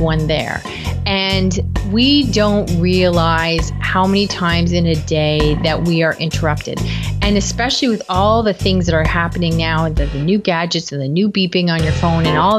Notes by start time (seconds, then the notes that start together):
Already playing: A#1
0.19 closed hi-hat
0.39 open hi-hat
0.65 cross-stick
0.85 F1, closed hi-hat
1.30 G1, closed hi-hat
1.58 F1
1.76 G1, kick, cross-stick, closed hi-hat
2.03 closed hi-hat
2.21 A1, open hi-hat
2.47 closed hi-hat
2.67 G1, closed hi-hat
2.93 closed hi-hat
3.13 A1, closed hi-hat
3.38 closed hi-hat
3.58 G1, kick, cross-stick, closed hi-hat
3.84 closed hi-hat
4.04 open hi-hat
4.30 cross-stick
4.49 F1, closed hi-hat
4.94 closed hi-hat
5.40 A1, kick, cross-stick, closed hi-hat
5.66 closed hi-hat
5.85 closed hi-hat
6.11 closed hi-hat
6.31 G1, closed hi-hat
6.57 closed hi-hat
6.77 A1, cross-stick, closed hi-hat
7.03 G1, closed hi-hat
7.23 A#1, kick, cross-stick, closed hi-hat
7.48 closed hi-hat
7.69 open hi-hat
8.14 F1, closed hi-hat
8.59 G1, closed hi-hat
8.87 F1
9.05 G1, kick, cross-stick, closed hi-hat
9.32 closed hi-hat
9.51 A1, closed hi-hat
9.78 closed hi-hat
9.97 kick, crash
11.79 F1, crash
12.24 C4 F4 A4 C5, closed hi-hat